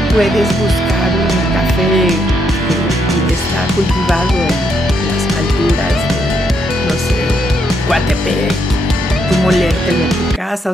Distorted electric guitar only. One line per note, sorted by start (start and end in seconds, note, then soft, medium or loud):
0.00 0.10 D3 medium
0.10 0.69 E2 medium
0.10 0.69 B2 loud
0.10 0.69 E3 loud
0.70 1.28 E2 medium
0.70 1.29 B2 medium
0.70 1.28 E3 loud
1.29 1.68 E2 medium
1.29 1.69 B2 medium
1.29 1.69 E3 loud
1.69 2.28 G2 loud
1.69 2.29 D3 loud
1.69 2.28 G3 loud
2.29 2.49 G2 medium
2.29 2.46 D3 medium
2.29 2.48 G3 medium
2.48 2.87 D3 loud
2.48 2.88 A3 medium
2.48 2.89 D4 loud
2.88 3.27 B2 medium
2.88 3.28 F#3 loud
2.88 3.29 B3 loud
3.28 3.88 E2 medium
3.28 3.88 B2 loud
3.28 3.87 E3 loud
3.89 4.46 E2 medium
3.89 4.48 B2 medium
3.89 4.48 E3 loud
4.48 4.87 E2 medium
4.48 4.88 B2 medium
4.48 4.89 E3 medium
4.88 5.48 G2 loud
4.88 5.49 D3 loud
4.88 5.48 G3 medium
5.49 5.69 G2 medium
5.49 5.68 D3 medium
5.49 5.68 G3 loud
5.69 6.28 D3 loud
5.69 6.29 A3 loud
5.69 6.28 D4 loud
6.29 6.50 D3 medium
6.29 6.49 A3 medium
6.29 6.49 D4 medium
6.49 7.09 E2 medium
6.49 7.09 B2 medium
6.49 7.08 E3 loud
7.10 7.69 E2 medium
7.10 7.69 B2 medium
7.10 7.69 E3 medium
7.70 8.09 E2 medium
7.70 8.10 B2 medium
7.70 8.10 E3 medium
8.09 8.69 G2 medium
8.09 8.70 D3 loud
8.09 8.69 G3 loud
8.70 8.90 G2 medium
8.70 8.88 D3 medium
8.70 8.89 G3 medium
8.89 9.49 D3 medium
8.89 9.50 A3 medium
8.89 9.49 D4 loud
9.50 9.70 D3 medium
9.50 9.70 A3 medium
9.50 9.69 D4 medium
9.70 10.29 E2 medium
9.70 10.30 B2 medium
9.70 10.29 E3 loud
10.31 10.36 E2 medium
10.31 10.36 B2 medium
10.31 10.36 E3 medium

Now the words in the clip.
puedes buscar un café que está cultivado en las alturas del, no sé, Coatepec y tú molértelo en tu casa.